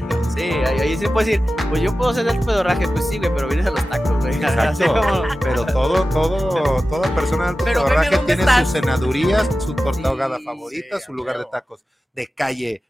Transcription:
Already playing: analog synth pad F3 A#3 D4 A4, grand piano F3 A#3 D4 A4
0.11 808-style bass D2, soft synth lead A#4, cross-stick, mid tom, shaker
0.23 low conga, shaker
0.38 shaker
0.48 808-style bass C2, grand piano D#3 A#3 D4, analog synth pad E3 A#3, soft synth lead C5, kick, high conga, low conga, shaker
0.53 grand piano E3 A4
0.66 soft synth lead C5, cross-stick, high conga, shaker
0.77 soft synth lead A4, kick, low conga, shaker
0.93 high conga, shaker
1.05 808-style bass C2, soft synth lead C5, cross-stick, shaker
1.20 shaker
1.33 808-style bass A#1, kick, shaker
1.48 soft synth lead A#4, shaker
1.57 808-style bass G1, grand piano F3 A#3 D4, analog synth pad F3 A#3 G4, clap, shaker
1.62 grand piano G4
1.75 soft synth lead A4, mid tom, shaker
1.87 low conga, shaker
2.03 high conga, shaker
2.14 high conga, shaker
2.29 808-style bass G1, soft synth lead G4, cross-stick, mid tom, shaker
2.41 kick, low conga, shaker
2.57 shaker
2.66 808-style bass C2, grand piano E3 A#3 D4, analog synth pad E3 A4, soft synth lead G4, kick, shaker
2.70 grand piano A4, high conga, low conga
2.84 soft synth lead A4, cross-stick, high conga, shaker
2.96 soft synth lead A#4, kick, low conga, shaker
3.12 high conga, shaker
3.23 808-style bass A#1, soft synth lead C5, cross-stick, shaker
3.38 shaker
3.51 808-style bass A#1, kick, cross-stick, shaker
3.66 soft synth lead A#4, shaker
3.78 808-style bass A1, kick, cross-stick, clap, shaker
3.93 soft synth lead D5, mid tom, shaker
4.04 808-style bass A#1, grand piano F3 A#3 D4 A4, analog synth pad F3, kick, low conga, shaker
4.21 high conga, shaker
4.32 high conga, shaker
4.47 808-style bass D2, soft synth lead A#4, cross-stick, mid tom, shaker
4.60 low conga, shaker
4.75 shaker
4.85 808-style bass C2, grand piano E3 A#3 D4, analog synth pad E3 A4, soft synth lead C5, kick, high conga, low conga, shaker
4.90 grand piano A4
5.02 soft synth lead C5, cross-stick, high conga, shaker
5.14 soft synth lead A4, kick, low conga, shaker
5.30 high conga, shaker
5.42 808-style bass C2, soft synth lead C5, cross-stick, shaker
5.57 shaker
5.69 808-style bass A#1, kick, shaker
5.84 soft synth lead A#4, shaker
5.94 808-style bass G1, grand piano F3 A#3 D4, analog synth pad F3 G4, clap, shaker
5.99 grand piano G4
6.11 soft synth lead A4, mid tom, shaker
6.23 low conga, shaker
6.39 high conga, shaker
6.50 high conga, shaker
6.65 808-style bass G1, soft synth lead G4, cross-stick, mid tom, shaker
6.78 kick, low conga, shaker
6.93 shaker
7.03 808-style bass C2, grand piano E3 A#3 D4, analog synth pad E3 A#3 A4, soft synth lead G4, kick, clap, high conga, low conga, shaker
7.07 grand piano A4
7.20 soft synth lead A4, cross-stick, high conga, shaker
7.32 soft synth lead A#4, kick, low conga, shaker
7.48 high conga, shaker
7.59 808-style bass A#1, soft synth lead C5, cross-stick, open hi-hat, shaker
7.75 shaker
7.87 808-style bass A#1, kick, cross-stick, shaker
8.02 shaker
8.14 808-style bass A1, soft synth lead C5, kick, cross-stick, clap, shaker
8.29 mid tom, shaker
8.40 808-style bass A#1, grand piano F3 A#3 D4 A4, analog synth pad F3 D4, kick, low conga, shaker
8.57 high conga, shaker
8.68 high conga, shaker
8.83 808-style bass D2, soft synth lead A#4, cross-stick, mid tom, shaker
8.96 low conga, shaker
9.11 shaker
9.21 808-style bass C2, grand piano E3 A#3 D4, analog synth pad E3, soft synth lead C5, kick, high conga, low conga, shaker
9.26 grand piano G4
9.32 grand piano A4
9.38 soft synth lead C5, cross-stick, high conga, shaker
9.50 soft synth lead A4, kick, low conga, shaker
9.66 high conga, shaker
9.78 808-style bass C2, soft synth lead C5, cross-stick, shaker
9.93 shaker
10.05 808-style bass A#1, kick, shaker

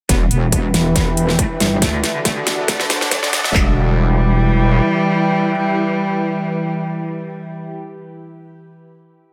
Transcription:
0.09 wobble bass E1, ambient pad E3 E4 G4 B4, cello B3, analog synth pad E4, kick, snare, closed hi-hat, riser
0.21 cello E3
0.26 analog synth pad B4
0.31 wobble bass E1, cello B3, closed hi-hat
0.42 cello E3
0.52 cello B3, kick, closed hi-hat
0.64 cello E3
0.72 wobble bass E1, cello E3, analog synth pad G5, snare, closed hi-hat
0.85 cello E3
0.96 cello B3, kick, snare, closed hi-hat
1.07 cello E3
1.17 cello E3, closed hi-hat
1.28 cello E3, snare
1.39 cello A3, kick, closed hi-hat
1.50 cello E3
1.60 wobble bass G1, cello E3, snare, closed hi-hat
1.72 cello E3
1.82 wobble bass D2, ambient pad D3 D4 F#4 A4, cello A3, analog synth pad D4, kick, snare, closed hi-hat
1.93 cello D3
2.03 cello A3, snare, closed hi-hat
2.15 cello D3, analog synth pad A4
2.25 cello A3, analog synth pad F#5, kick, snare, closed hi-hat
2.36 cello D3
2.47 cello D3, snare, closed hi-hat
2.58 cello D3
2.68 cello A3, kick, snare, closed hi-hat
2.79 cello D3, snare
2.90 cello D3, snare, closed hi-hat
3.01 cello D3, snare
3.11 wobble bass D2, cello F#3, kick, snare, closed hi-hat
3.23 wobble bass D2, cello D3, snare
3.33 cello D3, snare, closed hi-hat
3.44 wobble bass D2, cello D3, snare
3.55 wobble bass E1, ambient pad E3 E4 G4 B4, cello G3, analog synth pad E4, kick, clap
3.61 analog synth pad B4
3.68 analog synth pad G5

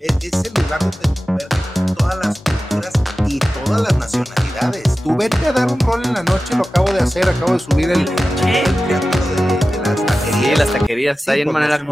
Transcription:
0.09 analog synth bass F#1, kick, closed hi-hat
0.21 closed hi-hat
0.33 analog synth bass F#2, closed hi-hat
0.45 closed hi-hat
0.57 analog synth bass F#1, kick, clap, closed hi-hat
0.69 closed hi-hat
0.80 analog synth bass F#2, closed hi-hat
0.92 closed hi-hat
1.04 analog synth bass F#1, kick, closed hi-hat
1.16 closed hi-hat
1.28 analog synth bass F#2
1.40 closed hi-hat
1.52 analog synth bass F#1, kick, clap, closed hi-hat
1.64 closed hi-hat
1.76 analog synth bass F#2, closed hi-hat
1.88 closed hi-hat
1.99 analog synth bass G#1, kick, closed hi-hat
2.11 closed hi-hat
2.23 analog synth bass G#2, closed hi-hat
2.35 closed hi-hat
2.47 analog synth bass G#1, kick, clap, closed hi-hat
2.59 closed hi-hat
2.71 analog synth bass G#2, closed hi-hat
2.83 closed hi-hat
2.95 analog synth bass G#1, kick, closed hi-hat
3.07 clap, closed hi-hat
3.18 analog synth bass G#2, kick
3.30 closed hi-hat
3.42 analog synth bass G#1, kick, clap, closed hi-hat
3.54 closed hi-hat
3.66 analog synth bass G#2, closed hi-hat
3.78 closed hi-hat
3.90 analog synth bass B1, kick, closed hi-hat
4.02 closed hi-hat
4.13 analog synth bass B2, closed hi-hat
4.26 closed hi-hat
4.37 analog synth bass B1, kick, clap, closed hi-hat
4.49 closed hi-hat
4.61 analog synth bass B2, closed hi-hat
4.73 closed hi-hat
4.85 analog synth bass B1, kick, closed hi-hat
4.97 closed hi-hat
5.09 analog synth bass B2
5.21 closed hi-hat
5.33 analog synth bass B1, kick, clap, closed hi-hat
5.45 closed hi-hat
5.57 analog synth bass B2, closed hi-hat
5.69 closed hi-hat
5.80 analog synth bass B1, kick, closed hi-hat
5.92 closed hi-hat
6.04 analog synth bass B2, closed hi-hat
6.16 closed hi-hat
6.28 analog synth bass B1, kick, clap, closed hi-hat
6.40 closed hi-hat
6.52 analog synth bass B2, closed hi-hat
6.64 closed hi-hat
6.76 analog synth bass B1, kick, closed hi-hat
6.88 clap, closed hi-hat
6.99 analog synth bass B2, kick, closed hi-hat
7.11 closed hi-hat
7.23 analog synth bass B1, kick, clap, closed hi-hat
7.35 closed hi-hat
7.47 analog synth bass B2, closed hi-hat
7.59 closed hi-hat
7.71 analog synth bass F#1, analog synth pad C#3 F#3 A#3 F#4, synth arpeggio sound F#3, kick, closed hi-hat
7.83 synth arpeggio sound F#3, closed hi-hat
7.95 analog synth bass F#2, synth arpeggio sound F#4, closed hi-hat
8.07 synth arpeggio sound C#4, closed hi-hat
8.19 analog synth bass F#1, synth arpeggio sound C#4, kick, clap, closed hi-hat
8.31 synth arpeggio sound F#2, closed hi-hat
8.42 analog synth bass F#2, synth arpeggio sound F#4, closed hi-hat
8.54 synth arpeggio sound F#4, closed hi-hat
8.66 analog synth bass F#1, synth arpeggio sound F#3, kick, clap, closed hi-hat
8.78 synth arpeggio sound F#3, closed hi-hat
8.90 analog synth bass F#2, synth arpeggio sound F#4
9.02 synth arpeggio sound C#4, closed hi-hat
9.14 analog synth bass F#1, synth arpeggio sound C#4, kick, clap, closed hi-hat
9.26 synth arpeggio sound F#2, closed hi-hat
9.38 analog synth bass F#2, synth arpeggio sound F#4, closed hi-hat
9.49 synth arpeggio sound F#4, closed hi-hat
9.61 analog synth bass G#1, analog synth pad D#3 G#3 B3 G#4, synth arpeggio sound G#3, kick, closed hi-hat
9.73 synth arpeggio sound G#3, closed hi-hat
9.85 analog synth bass G#2, synth arpeggio sound G#4, closed hi-hat
9.97 synth arpeggio sound D#4, closed hi-hat
10.09 analog synth bass G#1, synth arpeggio sound D#4, kick, clap, closed hi-hat
10.21 synth arpeggio sound G#2, closed hi-hat
10.33 analog synth bass G#2, synth arpeggio sound G#4, closed hi-hat
10.45 synth arpeggio sound G#4, closed hi-hat
10.56 analog synth bass G#1, synth arpeggio sound G#3, kick, clap, closed hi-hat
10.69 synth arpeggio sound G#3, clap, closed hi-hat
10.80 analog synth bass G#2, synth arpeggio sound G#4, kick

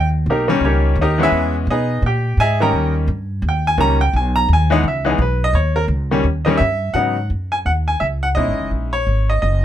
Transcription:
Already playing: upright bass D#2
0.26 upright bass B1, upright piano G4
0.30 upright piano A#3 D#4 A#4
0.48 upright piano D#3 G3 A#3 C#4
0.60 upright bass C#2
0.65 upright piano C#4 G4 A#4 C#5
0.96 upright bass D#2
1.01 upright piano D#4 G4 A#4 D#5
1.18 upright piano E3 G#3 B3 C#4
1.23 upright piano E4 G#4 B4 E5
1.32 upright bass E2
1.67 upright bass B2, upright piano G#4 D#5
1.71 upright piano D#4 B4
2.02 upright bass A#2, upright piano G5
2.07 upright piano G4
2.37 upright bass G#2, upright piano G#4 D#5 E5 G#5
2.60 upright piano D#3 G3 A#3 C#4 A#4 D#5 G5 A#5
2.72 upright bass D#2
3.08 upright bass G2
3.42 upright bass D#2
3.49 upright piano G5
3.67 upright piano G#5
3.78 upright bass C#2, upright piano D#3 G3 A#3 C#4 A#5
4.01 upright piano G5
4.13 upright bass B1, upright piano G#5
4.36 upright piano A#5
4.48 upright bass D#2
4.53 upright piano G#5
4.70 upright piano E3 G#3 B3 D#4 F#5
4.83 upright bass C#2
4.88 upright piano E5
5.05 upright piano E3 G#3 B3 D#4
5.10 upright piano G#4
5.18 upright bass B1, upright piano B4
5.44 upright piano D#5
5.53 upright bass D#2, upright piano C#5
5.76 upright piano A#4
5.88 upright bass C#2
6.11 upright piano D#3 G3 A#3 C#4
6.24 upright bass D#2
6.45 upright piano D#3 G3 A#3 C#4 D#5
6.58 upright bass G2, upright piano E5
6.94 upright bass G#2, upright piano C#3 F#3 B3 D#4 F#5
7.30 upright bass F#2
7.52 upright piano G#5
7.65 upright bass D#2, upright piano F#5
7.88 upright piano G#5
8.00 upright bass C#2, upright piano E5
8.23 upright piano F#5
8.35 upright bass B1, upright piano G#3 C#4 D#4 E4 D#5
8.47 upright bass G#1
8.59 upright bass F#1
8.71 upright bass A#1
8.93 upright piano C#5
9.07 upright bass G#1
9.30 upright piano D#5
9.42 upright bass F#1, upright piano D#5

